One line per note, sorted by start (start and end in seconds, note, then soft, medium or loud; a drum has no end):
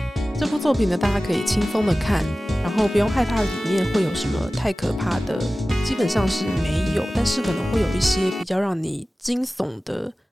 0.00 0.71 C#4 medium
0.16 0.24 A1 medium
0.16 0.44 A3 loud
0.16 0.44 C#4 loud
0.16 0.45 D#4 loud
0.16 0.45 F#4 loud
0.16 kick medium
0.16 closed hi-hat medium
0.16 tambourine medium
0.35 0.43 A1 medium
0.35 closed hi-hat soft
0.45 snare loud
0.45 clap medium
0.45 closed hi-hat medium
0.45 tambourine loud
0.63 0.91 A3 medium
0.63 0.91 C#4 medium
0.63 0.91 D#4 medium
0.63 0.92 G#4 loud
0.74 kick medium
0.74 open hi-hat medium
0.74 tambourine medium
0.93 closed hi-hat medium
1.03 1.25 G#1 loud
1.03 1.25 G#3 medium
1.03 1.31 G#3 loud
1.03 1.25 B3 medium
1.03 1.31 B3 medium
1.03 1.25 D#4 medium
1.03 1.31 D#4 medium
1.03 1.31 F#4 loud
1.03 1.25 F#4 medium
1.03 1.18 G#4 loud
1.03 kick loud
1.03 closed hi-hat medium
1.03 tambourine medium
1.32 2.10 G#3 medium
1.32 2.11 B3 medium
1.32 2.11 D#4 medium
1.32 1.94 F#4 loud
1.32 2.11 G#4 loud
1.32 closed hi-hat medium
1.51 1.59 B1 medium
1.51 kick loud
1.51 closed hi-hat medium
1.61 snare loud
1.61 clap medium
1.61 closed hi-hat medium
1.61 tambourine medium
1.80 1.85 D#2 soft
1.80 1.95 G#3 medium
1.80 1.95 B3 medium
1.80 1.95 D#4 medium
1.80 1.95 F#4 medium
1.91 2.12 D#2 medium
1.91 2.23 D#4 medium
1.91 kick loud
1.91 open hi-hat medium
1.91 tambourine medium
2.09 kick medium
2.09 closed hi-hat medium
2.20 2.34 D#2 loud
2.20 2.70 C#4 medium
2.20 closed hi-hat medium
2.20 tambourine medium
2.49 2.63 G#2 loud
2.49 2.77 G#3 medium
2.49 2.77 B3 medium
2.49 2.78 D#4 medium
2.49 2.78 F#4 loud
2.49 kick medium
2.49 closed hi-hat medium
2.49 tambourine medium
2.68 3.10 D#4 loud
2.68 closed hi-hat medium
2.78 2.86 G#1 medium
2.78 snare loud
2.78 clap loud
2.78 closed hi-hat medium
2.78 tambourine loud
2.96 3.05 G#1 medium
2.96 3.07 G#3 medium
2.96 3.07 B3 medium
2.96 3.08 D#4 medium
2.96 3.07 G#4 medium
3.07 3.50 F#1 loud
3.07 3.57 A3 medium
3.07 3.57 C#4 medium
3.07 3.57 E4 medium
3.07 3.39 E4 loud
3.07 3.58 G#4 medium
3.07 kick medium
3.07 open hi-hat medium
3.07 tambourine medium
3.26 closed hi-hat medium
3.36 3.64 A3 loud
3.36 3.64 C#4 medium
3.36 3.64 E4 medium
3.36 3.64 F#4 loud
3.36 4.54 A4 loud
3.36 closed hi-hat medium
3.36 tambourine medium
3.65 4.43 A3 medium
3.65 4.44 C#4 medium
3.65 4.44 E4 medium
3.65 4.44 A4 medium
3.65 closed hi-hat medium
3.84 3.92 A1 medium
3.84 closed hi-hat medium
3.95 snare loud
3.95 clap medium
3.95 closed hi-hat medium
3.95 tambourine medium
4.13 4.18 C#2 medium
4.13 4.28 A3 medium
4.13 4.28 C#4 medium
4.13 4.28 E4 medium
4.13 4.28 F#4 loud
4.24 4.45 C#2 medium
4.24 snare medium
4.24 open hi-hat medium
4.24 tambourine medium
4.43 closed hi-hat medium
4.53 4.67 B1 loud
4.53 closed hi-hat medium
4.53 tambourine medium
4.82 4.96 A1 medium
4.82 5.10 A3 loud
4.82 5.11 C#4 loud
4.82 5.11 D#4 loud
4.82 5.11 F#4 loud
4.82 closed hi-hat medium
4.82 tambourine medium
5.01 5.09 A1 loud
5.01 closed hi-hat soft
5.11 5.25 F#1 loud
5.11 snare loud
5.11 clap medium
5.11 closed hi-hat medium
5.11 tambourine loud
5.30 5.57 A3 medium
5.30 5.57 C#4 medium
5.30 5.58 D#4 medium
5.30 5.58 A4 loud
5.40 5.54 A#1 medium
5.40 open hi-hat medium
5.40 tambourine medium
5.59 5.67 A1 medium
5.59 closed hi-hat medium
5.69 5.91 G#1 loud
5.69 5.91 G#3 medium
5.69 5.97 G#3 medium
5.69 5.91 B3 medium
5.69 5.97 B3 medium
5.69 5.97 D#4 medium
5.69 5.91 D#4 medium
5.69 5.97 F#4 loud
5.69 5.91 F#4 medium
5.69 5.97 G#4 loud
5.69 kick loud
5.69 closed hi-hat medium
5.69 tambourine medium
5.98 6.76 G#3 medium
5.98 6.07 A#3 medium
5.98 6.77 D#4 medium
5.98 6.60 F#4 loud
5.98 6.77 G#4 medium
5.98 closed hi-hat medium
6.05 6.80 B3 medium
6.17 6.25 B1 medium
6.17 kick loud
6.17 closed hi-hat soft
6.28 snare loud
6.28 clap medium
6.28 closed hi-hat medium
6.28 tambourine medium
6.46 6.51 D#2 soft
6.46 6.61 G#3 medium
6.46 6.61 B3 medium
6.46 6.61 D#4 medium
6.46 6.61 F#4 medium
6.57 6.78 D#2 medium
6.57 7.18 D#4 loud
6.57 kick loud
6.57 open hi-hat medium
6.57 tambourine medium
6.75 kick loud
6.75 closed hi-hat medium
6.86 7.00 D#2 loud
6.86 closed hi-hat medium
6.86 tambourine medium
7.15 7.29 G#2 loud
7.15 7.43 G#3 medium
7.15 7.44 B3 medium
7.15 7.74 C#4 loud
7.15 7.44 D#4 medium
7.15 7.44 G#4 loud
7.15 kick medium
7.15 closed hi-hat medium
7.15 tambourine medium
7.34 closed hi-hat medium
7.44 7.52 G#1 medium
7.44 snare loud
7.44 clap medium
7.44 closed hi-hat medium
7.44 tambourine loud
7.62 7.71 G#1 medium
7.62 7.73 G#3 medium
7.62 7.73 B3 medium
7.62 7.74 D#4 medium
7.62 7.73 G#4 medium
7.73 8.16 F#1 loud
7.73 8.23 A3 medium
7.73 8.23 C#4 medium
7.73 8.23 E4 medium
7.73 8.06 E4 medium
7.73 8.24 G#4 medium
7.73 kick medium
7.73 open hi-hat medium
7.73 tambourine medium
7.92 closed hi-hat medium
8.02 8.30 A3 medium
8.02 8.30 C#4 medium
8.02 8.30 E4 medium
8.02 8.30 F#4 loud
8.02 8.43 F#4 loud
8.02 kick loud
8.02 closed hi-hat medium
8.02 tambourine medium
8.31 8.43 A3 loud
8.31 8.43 C#4 medium
8.31 8.43 E4 medium
8.31 8.43 G#4 loud
8.31 closed hi-hat medium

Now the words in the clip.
这部作品呢，大家可以轻松的看，然后不用害怕里面会有什么太可怕的。基本上是没有，但是可能会有一些比较让你惊悚的